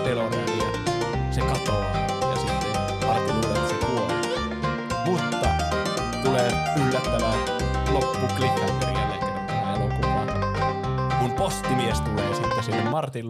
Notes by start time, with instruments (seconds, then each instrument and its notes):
0.04 upright bass A#1, steel-string acoustic guitar A#2 D5, five-string banjo A#4
0.20 five-string banjo F4, steel-string acoustic guitar C5
0.31 steel-string acoustic guitar D3 A#3 D4 F4 A#4, five-string banjo C5
0.47 steel-string acoustic guitar D4 F4 A4, five-string banjo A#4
0.59 upright bass A1, steel-string acoustic guitar F2 A#4, five-string banjo C5
0.74 steel-string acoustic guitar D4, five-string banjo A#4
0.86 upright bass A#1, steel-string acoustic guitar D3 A#3 D4 F4, five-string banjo F4
1.01 five-string banjo D4, steel-string acoustic guitar A#4
1.13 upright bass C2, steel-string acoustic guitar C3, five-string banjo G4
1.40 steel-string acoustic guitar D#3 G3 C4 G4, mandolin C4 G4 D#5 G5, five-string banjo C5
1.55 steel-string acoustic guitar C4 G4 D5, five-string banjo G4
1.66 upright bass G1, steel-string acoustic guitar G2 D#5, five-string banjo C5
1.82 five-string banjo G4
1.93 steel-string acoustic guitar D#3 G3 C4 G4, mandolin C4 G4 D#5 G5, five-string banjo G4
2.08 five-string banjo C4, steel-string acoustic guitar C4 G4 D5
2.21 upright bass C2, steel-string acoustic guitar C3 C5, five-string banjo C4
2.36 five-string banjo G4, steel-string acoustic guitar A#4
2.47 steel-string acoustic guitar D#3 G3 C4 G4 C5, mandolin C4 G4 D#5 G5, five-string banjo C4
2.61 steel-string acoustic guitar C4 G4 D5, five-string banjo G4
2.74 upright bass G1, steel-string acoustic guitar G2 D#5, five-string banjo C4
2.88 steel-string acoustic guitar G4, five-string banjo G4
3.00 steel-string acoustic guitar D#3 G3 C4 G4 C5, mandolin C4 G4 D#5 G5, five-string banjo G4
3.15 five-string banjo C5, steel-string acoustic guitar D#5
3.28 upright bass D2, steel-string acoustic guitar D3 D5, five-string banjo D4
3.42 five-string banjo F4, steel-string acoustic guitar D#5
3.54 steel-string acoustic guitar D3 A#3 D4 F4 C5, mandolin A#3 F4 D5 A#5, five-string banjo A#4
3.69 steel-string acoustic guitar D4 F4 A4, five-string banjo C5
3.81 upright bass A#2, steel-string acoustic guitar A#3 A#4, five-string banjo D4
3.97 steel-string acoustic guitar D4, five-string banjo C5
4.09 steel-string acoustic guitar D3 A#3 D4 F4, mandolin A#3 F4 D5 A#5, five-string banjo D4
4.23 steel-string acoustic guitar D4 F4 A#4, five-string banjo A#4
4.35 upright bass D2, steel-string acoustic guitar D3 D5, five-string banjo A#4
4.51 five-string banjo F4
4.62 steel-string acoustic guitar D3 A#3 D4 F4, mandolin A#3 F4 D5 A#5, five-string banjo C5
4.78 five-string banjo A#4
4.90 upright bass A#2, steel-string acoustic guitar A#3 F5, five-string banjo C5
5.06 five-string banjo A#4, steel-string acoustic guitar A#4
5.16 steel-string acoustic guitar D3 A#3 D4 F4 D5, mandolin A#3 F4 D5 A#5, five-string banjo F4
5.31 five-string banjo D4, steel-string acoustic guitar D4 F4 F5
5.43 upright bass D#2, steel-string acoustic guitar D#3 G5, five-string banjo G4
5.59 five-string banjo D#4, steel-string acoustic guitar F5
5.71 steel-string acoustic guitar G3 A#3 D#4 G4 D#5, mandolin A#3 G4 D#5 A#5, five-string banjo C5
5.85 five-string banjo D#4, steel-string acoustic guitar D5
5.97 upright bass A#1, steel-string acoustic guitar A#2 D#5, five-string banjo G4
6.13 five-string banjo D#4, steel-string acoustic guitar D5
6.25 steel-string acoustic guitar G3 A#3 D#4 G4 F5, mandolin A#3 G4 D#5 A#5, five-string banjo G4
6.38 five-string banjo D#4, steel-string acoustic guitar F#5
6.49 upright bass D#2, steel-string acoustic guitar D#3 G5, five-string banjo D#4
6.66 five-string banjo G4, steel-string acoustic guitar F5
6.77 steel-string acoustic guitar G3 A#3 D#4 D#5, mandolin A#3 G4 D#5 A#5, five-string banjo G4
6.82 steel-string acoustic guitar G4
6.91 steel-string acoustic guitar D#4 G4 D5, five-string banjo C5
7.04 upright bass A#1, steel-string acoustic guitar A#2 D#5, five-string banjo D#4
7.19 five-string banjo C5, steel-string acoustic guitar D5
7.32 steel-string acoustic guitar G3 A#3 D#4 G4 C5, mandolin A#3 G4 D#5 A#5, five-string banjo D#4
7.47 steel-string acoustic guitar D#4 G4 B4, five-string banjo G4
7.59 upright bass C2, steel-string acoustic guitar C3 C5, five-string banjo G4
7.74 five-string banjo C4, steel-string acoustic guitar D#4
7.86 steel-string acoustic guitar D#3 G3 C4 G4, mandolin C4 G4 D#5 G5, five-string banjo C5
8.01 five-string banjo C4, steel-string acoustic guitar C4 G4 C5
8.14 upright bass G1, steel-string acoustic guitar G2 D#5, five-string banjo G4
8.29 five-string banjo C4, steel-string acoustic guitar D5
8.41 steel-string acoustic guitar D#3 G3 C4 G4 C5, mandolin C4 G4 D#5 G5, five-string banjo G4
8.56 five-string banjo C4, steel-string acoustic guitar A#4
8.68 upright bass C2, steel-string acoustic guitar C3 C5, five-string banjo G4
8.81 steel-string acoustic guitar D#5
8.95 steel-string acoustic guitar D#3 G3 C4 G4, mandolin C4 G4 D#5 G5, five-string banjo C5
9.09 steel-string acoustic guitar C4 G4, five-string banjo G4
9.21 upright bass G1, steel-string acoustic guitar G2, five-string banjo C5
9.36 five-string banjo G4
9.48 steel-string acoustic guitar D#3 G3 C4 G4, mandolin C4 G4 D#5 G5, five-string banjo G4
9.64 five-string banjo C4
9.75 upright bass C2, steel-string acoustic guitar C3, five-string banjo G4
9.90 five-string banjo G4
10.02 steel-string acoustic guitar D#3 G3 C4 G4, mandolin C4 G4 D#5 G5, five-string banjo C5
10.17 five-string banjo C4
10.28 upright bass G1, steel-string acoustic guitar G2, five-string banjo D#5
10.35 five-string banjo D#5
10.42 five-string banjo C5
10.54 steel-string acoustic guitar D#3 G3 C4 G4, mandolin C4 G4 D#5 G5, five-string banjo A#4
10.61 five-string banjo C5
10.69 five-string banjo G4, steel-string acoustic guitar G4
10.73 steel-string acoustic guitar C4
10.83 upright bass C2, steel-string acoustic guitar C3, five-string banjo C4
10.98 five-string banjo C5
11.10 steel-string acoustic guitar D#3 G3 C4 G4, mandolin C4 G4 D#5 G5, five-string banjo G4
11.25 steel-string acoustic guitar C4 G4, five-string banjo G4
11.37 upright bass G1, steel-string acoustic guitar G2, five-string banjo C4
11.51 five-string banjo G4
11.63 steel-string acoustic guitar D#3 G3 C4 G4, mandolin C4 G4 D#5 G5, five-string banjo C5
11.78 five-string banjo C4
11.91 upright bass D2, steel-string acoustic guitar D3, five-string banjo D4
12.06 five-string banjo A#4
12.17 steel-string acoustic guitar D3 A#3 D4 F4, mandolin A#3 F4 D5 A#5, five-string banjo A#4
12.32 five-string banjo C5
12.44 upright bass A#2, steel-string acoustic guitar A#3, five-string banjo C5
12.51 five-string banjo C5
12.58 five-string banjo A#4
12.70 steel-string acoustic guitar D3 A#3 D4 F4, mandolin A#3 F4 D5 A#5, five-string banjo G4
12.78 five-string banjo F4
12.86 five-string banjo D4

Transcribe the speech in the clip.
DeLoreaniin ja se katoaa. Ja sitten Martti luulee, että se kuoli. Mutta tulee yllättävää loppu cliffhanger jälleen kerran tähän elokuvaan. Kun postimies tulee sitten sinne Martin